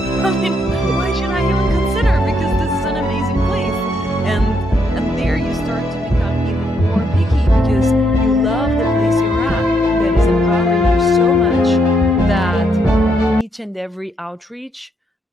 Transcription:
Already playing: C3 G3 C4 E4 E6
0.01 C2 G3 E4 C5
0.17 C4 G4 E5
0.34 G3 E4 C5
0.51 C4 G4 E5
0.68 C2 G3 E4 C5 D6, taiko
0.83 C4 G4 E5
1.01 G3 E4 C5
1.17 C4 G4 E5
1.34 C2 G3 E4 C5 C6
1.51 C4 G4 E5
1.67 G3 E4 C5, taiko
1.84 C4 G4 E5
2.01 F#1 F#2 C#3 F#3 A3 C#4 A4 C#5 A5, taiko
2.16 A3 F#4 A4
2.33 F#3 C#4 A4 C#5
2.50 A3 F#4 A4, taiko
2.66 F#1 F#2 F#3 C#4 A4 C#5
2.84 A3 F#4 A4
3.01 F#3 C#4 A4 C#5 B5
3.18 A3 F#4 A4
3.35 F#1 F#2 F#3 C#4 A4 C#5 C#6, taiko
3.52 A3 F#4 A4
3.69 F#3 C#4 A4 C#5
3.85 A3 F#4 A4
4.02 F#1 F#2 F#3 C#4 A4 C#5
4.20 A3 F#4 A4
4.37 F#3 C#4 A4 C#5 A5, taiko
4.55 A3 F#4 A4
4.71 E1 E2 B2 E3 G#3 D4 E4 B4 D5 E5, taiko, reverse cymbal
4.88 B3 D4 G#4 E5
5.06 G#3 E4 B4 D5
5.23 B3 D4 G#4 E5, taiko
5.41 E1 E2 G#3 E4 B4 D5
5.59 B3 D4 G#4 E5
5.75 G#3 E4 B4 D5
5.92 B3 D4 G#4 E5
6.10 E1 E2 G#3 E4 B4 D5, taiko
6.28 B3 D4 G#4 E5
6.45 G#3 E4 B4 D5
6.63 B3 D4 G#4 E5
6.78 E1 E2 G#3 E4 B4 D5, taiko low-mid
6.96 B3 D4 G#4 E5, taiko high
7.13 G#3 E4 B4 D5, taiko low-mid
7.31 B3 D4 G#4 E5, taiko low
7.47 A1 E3 A3 C4 A4 C5 E5 A5, taiko, sub drop
7.81 C5 E5 A5
8.15 A1 C5 E5 A5, taiko
8.48 D4 C5 E5 A5
8.66 taiko low
8.82 A1 E3 A3 E4 C5 E5 A5
9.16 C5 E5 A5
9.32 taiko low
9.49 A1 E4 C5 E5 A5, taiko
9.83 C5 E5 A5
10.16 F2 F3 G#3 F4 G#4 A#4 C5 F5 G#5, taiko
10.50 G#4 C5 F5 G#5
10.84 F2 C5 F5 G#5, taiko
11.17 A#4 C5 F5 G#5
11.34 taiko low
11.50 F2 F3 G#3 C4 G#4 C5 F5 G#5
11.85 C5 F5 G#5
12.01 taiko low
12.18 F2 G#3 C5 F5 G#5, taiko
12.52 A#4 C5 F5 G#5
12.85 D2 F#3 A3 D4 A4 D5 F#5 A5, taiko
13.19 D5 F#5 A5

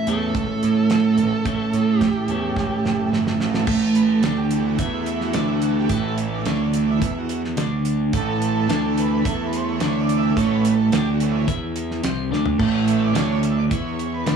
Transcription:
Already playing: C#3 E3 A3 A4 E5
0.07 E2 A2 E3 A3 C#4 E4 A4, closed hi-hat
0.35 C#2, kick, closed hi-hat
0.63 A2, closed hi-hat
0.90 snare, closed hi-hat
1.18 A1, closed hi-hat
1.45 A1 A2 E3 A3 C#4 E4, kick, closed hi-hat
1.73 A2, closed hi-hat
1.99 G4, kick, snare, closed hi-hat
2.28 E2 A2 E3 A3 C#4 E4, closed hi-hat
2.56 C#2, kick, snare
2.85 F#1, snare
3.12 G1, snare
3.27 snare
3.40 A1, snare
3.54 snare
3.67 A1 A2 A3, kick, crash
3.95 B4, closed hi-hat
4.07 A4
4.23 D2 D3 D4, snare, closed hi-hat
4.37 G4
4.49 E3 A3, closed hi-hat
4.66 F#4
4.79 E2 E3 E4, kick, closed hi-hat
4.94 E4
5.06 closed hi-hat
5.21 F#4, snare
5.33 D2 D3 D4 E4, snare, closed hi-hat
5.51 F#4
5.62 closed hi-hat
5.79 G4
5.89 A1 A2 A3 F#4, kick, closed hi-hat
6.08 E4
6.18 closed hi-hat
6.34 D4
6.46 D2 D3 C#4 D4, snare, closed hi-hat
6.62 D4
6.74 E3 A3, closed hi-hat
6.91 E4
7.01 E2 E3 E4, kick, closed hi-hat
7.18 F#4
7.29 closed hi-hat
7.45 snare
7.57 D2 D3 D4, snare, closed hi-hat
7.85 closed hi-hat
8.13 A1 A2 E3 A3 A4, kick, closed hi-hat
8.42 closed hi-hat
8.69 D2 D3 D4, snare, closed hi-hat
8.98 B4, closed hi-hat
9.25 E2 E3 E4 A4, kick, closed hi-hat
9.47 B4
9.53 C5, closed hi-hat
9.64 C#5
9.80 D2 D3 D4, snare, closed hi-hat
10.01 D5
10.09 closed hi-hat
10.19 E5
10.36 A1 A2 E3 A3 C#4 C#5, kick, closed hi-hat
10.55 B4
10.65 closed hi-hat
10.74 A4
10.92 D2 D3 D4 G4, snare, closed hi-hat
11.13 F#4
11.20 E3 A3 C#4, closed hi-hat
11.31 E4
11.47 E2 E3 E4, kick, closed hi-hat
11.76 closed hi-hat
11.91 snare
12.03 C2 C3 C4, snare, closed hi-hat
12.31 D2 D3 D4, snare
12.46 floor tom
12.58 A1 A2 E3 A3 C#4, kick, crash
12.88 E5, closed hi-hat
13.03 D5
13.14 D2 D3 D4 C#5, snare, closed hi-hat
13.43 E5, closed hi-hat
13.58 D5
13.70 E2 E3 E4 C#5, kick, closed hi-hat
13.99 closed hi-hat
14.05 C#5
14.14 B4
14.26 D2 D3 D4, snare, closed hi-hat

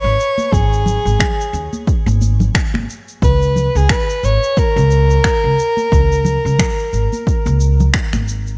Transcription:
Already playing: C#5
0.04 G#1
0.20 shaker
0.38 high conga, shaker
0.52 G#1 G#4, kick, shaker
0.73 shaker
0.86 low conga, shaker
1.05 G#1, shaker
1.19 finger snap, kick, low conga, shaker
1.41 shaker
1.53 D#2, shaker
1.73 high conga, shaker
1.87 kick, shaker
2.06 G#1, high conga, shaker
2.21 high conga, shaker
2.40 low conga, shaker
2.55 finger snap, kick, shaker
2.74 G#1, finger snap, high conga
2.90 shaker
3.08 shaker
3.22 C#2 B4, kick, shaker
3.42 shaker
3.56 low conga, shaker
3.75 C#2 G#4, shaker
3.89 B4, finger snap, kick, shaker
4.10 shaker
4.23 G#1 C#5, shaker
4.43 shaker
4.57 A#4, kick, shaker
4.76 C#2, shaker
4.91 shaker
5.10 shaker
5.24 finger snap, kick, shaker
5.44 C#2
5.59 shaker
5.77 high conga, shaker
5.92 C#2, kick, shaker
6.12 shaker
6.25 low conga, shaker
6.45 C#2, shaker
6.59 finger snap, kick, low conga, shaker
6.79 shaker
6.93 G#1, shaker
7.13 high conga, shaker
7.27 kick, shaker
7.46 C#2, high conga, shaker
7.60 shaker
7.80 low conga, shaker
7.94 finger snap, kick, shaker
8.13 G#1, finger snap, high conga, shaker
8.28 shaker
8.47 shaker

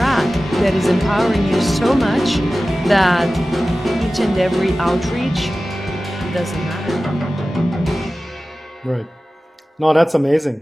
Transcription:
Already playing: D4
0.00 G1 G2 D3, kick
0.04 G3
0.16 G1 G2 D3 G3, snare
0.21 G2
0.33 G1 G2 D3 G3, kick, ride
0.50 G1 G2 D3 G3 D4, snare
0.54 D5
0.59 kick
0.67 G1 G2 D3 G3, kick, ride
0.83 G1 G2 D3 G3, snare
1.00 G1 G2 D3 G3 E4 E5, kick, ride
1.18 G1 G2 D3 G3 D4 D5, snare
1.34 G1 G2 D3 G3, kick, ride
1.51 G1 G2 D3 G3, snare
1.67 G1 G2 D3 G3, kick, ride
1.84 G1 G2 D3 G3, snare
1.92 kick
2.00 G1 G2 D3 G3, kick, ride
2.16 G1 G2 D3 G3, snare
2.33 G1 G2 D3 G3, kick, ride
2.51 G1 G2 D3 G3, snare
2.68 E1 E2 B2 E3 E4 E5, kick, open hi-hat
2.84 E1 G4 G5, snare
2.93 kick
3.00 E1 E2 B2 E3, kick, open hi-hat
3.17 E2 B2 E3 E4 E5, snare
3.34 E1 E2 B2 E3 G4 G5, kick, open hi-hat
3.52 D2, snare
3.60 F#4 F#5
3.67 A1 E2 B2 E3, kick, open hi-hat
3.84 D2 D3 A3 D4 E4 E5, snare
4.01 D2 D3 A3 D4 F#4 F#5, kick, open hi-hat
4.17 D2, snare
4.27 kick
4.34 D2 D3 A3 D4, kick, open hi-hat
4.51 D3 A3 D4, snare
4.68 D2 D3 A3 D4, kick, open hi-hat
4.85 C2, snare
5.03 G2 D3 A3 D4, kick, snare
5.18 F#1 D3 A3 D4, floor tom
5.35 G1 G2 D3 G3 G5, kick, crash
5.53 kick, crash
5.70 crash
5.87 kick, crash
6.04 crash
6.21 kick, crash
6.37 crash
6.53 kick, crash
6.70 crash
6.87 snare
7.04 high tom
7.21 high tom
7.38 mid tom
7.55 mid tom
7.72 floor tom
7.86 G1 G2 D3 G3 G5, kick, snare, crash

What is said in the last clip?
at that is empowering you so much that each and every outreach doesn't matter anymore. Right. No, that's amazing.